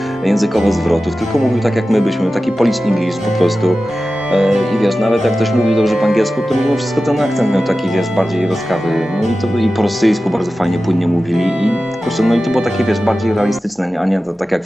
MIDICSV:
0, 0, Header, 1, 5, 480
1, 0, Start_track
1, 0, Tempo, 663717
1, 904, Time_signature, 3, 2, 24, 8
1, 5698, Tempo, 685714
1, 9694, End_track
2, 0, Start_track
2, 0, Title_t, "Violin"
2, 0, Program_c, 0, 40
2, 0, Note_on_c, 0, 69, 52
2, 426, Note_on_c, 0, 71, 48
2, 436, Note_off_c, 0, 69, 0
2, 899, Note_off_c, 0, 71, 0
2, 903, Note_on_c, 0, 69, 50
2, 1388, Note_on_c, 0, 72, 62
2, 1399, Note_off_c, 0, 69, 0
2, 2815, Note_on_c, 0, 76, 69
2, 2826, Note_off_c, 0, 72, 0
2, 3295, Note_on_c, 0, 74, 52
2, 3306, Note_off_c, 0, 76, 0
2, 3771, Note_off_c, 0, 74, 0
2, 3775, Note_on_c, 0, 72, 68
2, 4716, Note_off_c, 0, 72, 0
2, 4737, Note_on_c, 0, 74, 53
2, 5205, Note_off_c, 0, 74, 0
2, 5215, Note_on_c, 0, 76, 63
2, 6156, Note_off_c, 0, 76, 0
2, 6177, Note_on_c, 0, 74, 48
2, 6657, Note_on_c, 0, 71, 53
2, 6667, Note_off_c, 0, 74, 0
2, 7874, Note_off_c, 0, 71, 0
2, 8116, Note_on_c, 0, 76, 60
2, 8595, Note_on_c, 0, 74, 62
2, 8605, Note_off_c, 0, 76, 0
2, 9538, Note_off_c, 0, 74, 0
2, 9542, Note_on_c, 0, 72, 56
2, 9694, Note_off_c, 0, 72, 0
2, 9694, End_track
3, 0, Start_track
3, 0, Title_t, "Trumpet"
3, 0, Program_c, 1, 56
3, 0, Note_on_c, 1, 65, 54
3, 172, Note_off_c, 1, 65, 0
3, 177, Note_on_c, 1, 64, 61
3, 414, Note_off_c, 1, 64, 0
3, 418, Note_on_c, 1, 62, 64
3, 666, Note_on_c, 1, 64, 64
3, 677, Note_off_c, 1, 62, 0
3, 785, Note_off_c, 1, 64, 0
3, 789, Note_on_c, 1, 65, 60
3, 904, Note_off_c, 1, 65, 0
3, 908, Note_on_c, 1, 64, 68
3, 961, Note_off_c, 1, 64, 0
3, 1028, Note_on_c, 1, 62, 63
3, 1081, Note_off_c, 1, 62, 0
3, 1147, Note_on_c, 1, 60, 61
3, 1381, Note_off_c, 1, 60, 0
3, 1388, Note_on_c, 1, 64, 64
3, 1620, Note_off_c, 1, 64, 0
3, 1624, Note_on_c, 1, 62, 66
3, 1742, Note_on_c, 1, 60, 59
3, 1753, Note_off_c, 1, 62, 0
3, 1850, Note_off_c, 1, 60, 0
3, 1855, Note_on_c, 1, 64, 67
3, 2090, Note_off_c, 1, 64, 0
3, 2097, Note_on_c, 1, 62, 70
3, 2151, Note_off_c, 1, 62, 0
3, 2218, Note_on_c, 1, 60, 62
3, 2335, Note_off_c, 1, 60, 0
3, 2341, Note_on_c, 1, 72, 71
3, 2576, Note_on_c, 1, 69, 71
3, 2586, Note_off_c, 1, 72, 0
3, 2694, Note_off_c, 1, 69, 0
3, 2697, Note_on_c, 1, 71, 69
3, 2813, Note_on_c, 1, 72, 73
3, 2824, Note_off_c, 1, 71, 0
3, 3052, Note_on_c, 1, 74, 68
3, 3062, Note_off_c, 1, 72, 0
3, 3170, Note_on_c, 1, 72, 64
3, 3180, Note_off_c, 1, 74, 0
3, 3290, Note_on_c, 1, 71, 71
3, 3301, Note_off_c, 1, 72, 0
3, 3530, Note_off_c, 1, 71, 0
3, 3533, Note_on_c, 1, 74, 74
3, 3771, Note_on_c, 1, 76, 80
3, 3782, Note_off_c, 1, 74, 0
3, 4013, Note_on_c, 1, 74, 75
3, 4024, Note_off_c, 1, 76, 0
3, 4251, Note_on_c, 1, 72, 79
3, 4262, Note_off_c, 1, 74, 0
3, 4488, Note_on_c, 1, 74, 71
3, 4499, Note_off_c, 1, 72, 0
3, 4606, Note_off_c, 1, 74, 0
3, 4610, Note_on_c, 1, 72, 66
3, 4729, Note_on_c, 1, 71, 70
3, 4740, Note_off_c, 1, 72, 0
3, 4971, Note_on_c, 1, 69, 71
3, 4982, Note_off_c, 1, 71, 0
3, 5206, Note_off_c, 1, 69, 0
3, 5210, Note_on_c, 1, 64, 67
3, 5448, Note_off_c, 1, 64, 0
3, 5454, Note_on_c, 1, 71, 71
3, 5696, Note_on_c, 1, 69, 62
3, 5706, Note_off_c, 1, 71, 0
3, 5931, Note_on_c, 1, 67, 60
3, 5941, Note_off_c, 1, 69, 0
3, 6168, Note_on_c, 1, 66, 60
3, 6178, Note_off_c, 1, 67, 0
3, 6401, Note_off_c, 1, 66, 0
3, 6405, Note_on_c, 1, 64, 60
3, 6462, Note_off_c, 1, 64, 0
3, 6531, Note_on_c, 1, 66, 59
3, 6645, Note_off_c, 1, 66, 0
3, 6649, Note_on_c, 1, 67, 69
3, 7607, Note_off_c, 1, 67, 0
3, 8116, Note_on_c, 1, 64, 61
3, 8339, Note_off_c, 1, 64, 0
3, 8353, Note_on_c, 1, 71, 59
3, 8594, Note_on_c, 1, 69, 58
3, 8605, Note_off_c, 1, 71, 0
3, 8715, Note_on_c, 1, 65, 57
3, 8725, Note_off_c, 1, 69, 0
3, 8827, Note_off_c, 1, 65, 0
3, 8831, Note_on_c, 1, 67, 64
3, 9068, Note_on_c, 1, 65, 70
3, 9078, Note_off_c, 1, 67, 0
3, 9184, Note_off_c, 1, 65, 0
3, 9188, Note_on_c, 1, 69, 59
3, 9305, Note_on_c, 1, 67, 67
3, 9316, Note_off_c, 1, 69, 0
3, 9420, Note_off_c, 1, 67, 0
3, 9424, Note_on_c, 1, 69, 64
3, 9533, Note_on_c, 1, 67, 73
3, 9544, Note_off_c, 1, 69, 0
3, 9655, Note_on_c, 1, 65, 65
3, 9665, Note_off_c, 1, 67, 0
3, 9694, Note_off_c, 1, 65, 0
3, 9694, End_track
4, 0, Start_track
4, 0, Title_t, "Harpsichord"
4, 0, Program_c, 2, 6
4, 0, Note_on_c, 2, 48, 39
4, 0, Note_on_c, 2, 57, 37
4, 0, Note_on_c, 2, 60, 36
4, 0, Note_on_c, 2, 64, 37
4, 378, Note_off_c, 2, 57, 0
4, 384, Note_off_c, 2, 60, 0
4, 389, Note_off_c, 2, 64, 0
4, 389, Note_on_c, 2, 56, 36
4, 393, Note_off_c, 2, 48, 0
4, 400, Note_on_c, 2, 59, 38
4, 411, Note_on_c, 2, 64, 38
4, 422, Note_on_c, 2, 40, 40
4, 870, Note_on_c, 2, 57, 35
4, 872, Note_off_c, 2, 56, 0
4, 874, Note_off_c, 2, 40, 0
4, 878, Note_off_c, 2, 59, 0
4, 879, Note_on_c, 2, 60, 40
4, 881, Note_off_c, 2, 64, 0
4, 890, Note_on_c, 2, 64, 39
4, 902, Note_on_c, 2, 45, 41
4, 1355, Note_off_c, 2, 45, 0
4, 1382, Note_on_c, 2, 48, 46
4, 1830, Note_off_c, 2, 48, 0
4, 1859, Note_on_c, 2, 47, 40
4, 2290, Note_off_c, 2, 57, 0
4, 2295, Note_off_c, 2, 60, 0
4, 2300, Note_off_c, 2, 64, 0
4, 2305, Note_on_c, 2, 57, 38
4, 2307, Note_off_c, 2, 47, 0
4, 2319, Note_on_c, 2, 62, 40
4, 2330, Note_on_c, 2, 66, 39
4, 2340, Note_on_c, 2, 45, 43
4, 2785, Note_off_c, 2, 45, 0
4, 2812, Note_on_c, 2, 50, 43
4, 3246, Note_off_c, 2, 57, 0
4, 3252, Note_off_c, 2, 62, 0
4, 3258, Note_off_c, 2, 66, 0
4, 3261, Note_off_c, 2, 50, 0
4, 3267, Note_on_c, 2, 62, 43
4, 3279, Note_on_c, 2, 67, 41
4, 3290, Note_on_c, 2, 47, 44
4, 3740, Note_on_c, 2, 60, 39
4, 3742, Note_off_c, 2, 62, 0
4, 3743, Note_off_c, 2, 47, 0
4, 3751, Note_on_c, 2, 62, 42
4, 3752, Note_off_c, 2, 67, 0
4, 3761, Note_on_c, 2, 66, 40
4, 3772, Note_on_c, 2, 45, 46
4, 4224, Note_off_c, 2, 45, 0
4, 4255, Note_on_c, 2, 50, 45
4, 4689, Note_off_c, 2, 60, 0
4, 4694, Note_off_c, 2, 62, 0
4, 4699, Note_off_c, 2, 66, 0
4, 4704, Note_on_c, 2, 59, 42
4, 4705, Note_off_c, 2, 50, 0
4, 4713, Note_on_c, 2, 62, 42
4, 4723, Note_on_c, 2, 67, 42
4, 4735, Note_on_c, 2, 47, 47
4, 5183, Note_off_c, 2, 59, 0
4, 5184, Note_on_c, 2, 57, 37
4, 5185, Note_off_c, 2, 47, 0
4, 5188, Note_off_c, 2, 62, 0
4, 5193, Note_off_c, 2, 67, 0
4, 5195, Note_on_c, 2, 60, 37
4, 5206, Note_on_c, 2, 64, 39
4, 5217, Note_on_c, 2, 48, 41
4, 5671, Note_off_c, 2, 48, 0
4, 5698, Note_on_c, 2, 45, 44
4, 6132, Note_off_c, 2, 57, 0
4, 6137, Note_off_c, 2, 60, 0
4, 6140, Note_on_c, 2, 57, 33
4, 6143, Note_off_c, 2, 64, 0
4, 6146, Note_off_c, 2, 45, 0
4, 6151, Note_on_c, 2, 60, 35
4, 6160, Note_on_c, 2, 62, 37
4, 6171, Note_on_c, 2, 50, 39
4, 6627, Note_off_c, 2, 57, 0
4, 6629, Note_off_c, 2, 50, 0
4, 6632, Note_off_c, 2, 60, 0
4, 6637, Note_off_c, 2, 62, 0
4, 6641, Note_on_c, 2, 59, 36
4, 6650, Note_on_c, 2, 62, 35
4, 6661, Note_on_c, 2, 43, 39
4, 7118, Note_off_c, 2, 43, 0
4, 7144, Note_on_c, 2, 47, 38
4, 7603, Note_off_c, 2, 47, 0
4, 7634, Note_on_c, 2, 45, 36
4, 8080, Note_off_c, 2, 59, 0
4, 8085, Note_off_c, 2, 62, 0
4, 8090, Note_off_c, 2, 45, 0
4, 8121, Note_on_c, 2, 48, 39
4, 8569, Note_off_c, 2, 48, 0
4, 8600, Note_on_c, 2, 52, 40
4, 8600, Note_on_c, 2, 60, 32
4, 8604, Note_on_c, 2, 64, 35
4, 8940, Note_off_c, 2, 60, 0
4, 8942, Note_off_c, 2, 64, 0
4, 9043, Note_off_c, 2, 52, 0
4, 9071, Note_on_c, 2, 43, 38
4, 9075, Note_on_c, 2, 59, 32
4, 9080, Note_on_c, 2, 62, 31
4, 9515, Note_off_c, 2, 43, 0
4, 9517, Note_off_c, 2, 59, 0
4, 9520, Note_off_c, 2, 62, 0
4, 9548, Note_on_c, 2, 48, 40
4, 9694, Note_off_c, 2, 48, 0
4, 9694, End_track
5, 0, Start_track
5, 0, Title_t, "Cello"
5, 0, Program_c, 3, 42
5, 0, Note_on_c, 3, 48, 52
5, 410, Note_off_c, 3, 48, 0
5, 417, Note_on_c, 3, 40, 53
5, 892, Note_off_c, 3, 40, 0
5, 902, Note_on_c, 3, 45, 62
5, 1374, Note_off_c, 3, 45, 0
5, 1381, Note_on_c, 3, 48, 51
5, 1849, Note_off_c, 3, 48, 0
5, 1862, Note_on_c, 3, 47, 58
5, 2328, Note_off_c, 3, 47, 0
5, 2337, Note_on_c, 3, 45, 63
5, 2803, Note_off_c, 3, 45, 0
5, 2812, Note_on_c, 3, 50, 57
5, 3281, Note_off_c, 3, 50, 0
5, 3287, Note_on_c, 3, 47, 65
5, 3760, Note_off_c, 3, 47, 0
5, 3771, Note_on_c, 3, 45, 62
5, 4243, Note_off_c, 3, 45, 0
5, 4250, Note_on_c, 3, 50, 54
5, 4722, Note_off_c, 3, 50, 0
5, 4732, Note_on_c, 3, 47, 64
5, 5202, Note_off_c, 3, 47, 0
5, 5211, Note_on_c, 3, 48, 61
5, 5687, Note_off_c, 3, 48, 0
5, 5697, Note_on_c, 3, 45, 53
5, 6170, Note_on_c, 3, 50, 55
5, 6181, Note_off_c, 3, 45, 0
5, 6653, Note_off_c, 3, 50, 0
5, 6657, Note_on_c, 3, 43, 54
5, 7135, Note_off_c, 3, 43, 0
5, 7146, Note_on_c, 3, 47, 44
5, 7622, Note_off_c, 3, 47, 0
5, 7631, Note_on_c, 3, 45, 54
5, 8107, Note_off_c, 3, 45, 0
5, 8117, Note_on_c, 3, 48, 51
5, 8567, Note_off_c, 3, 48, 0
5, 8593, Note_on_c, 3, 52, 50
5, 9058, Note_off_c, 3, 52, 0
5, 9069, Note_on_c, 3, 43, 52
5, 9543, Note_on_c, 3, 48, 57
5, 9553, Note_off_c, 3, 43, 0
5, 9694, Note_off_c, 3, 48, 0
5, 9694, End_track
0, 0, End_of_file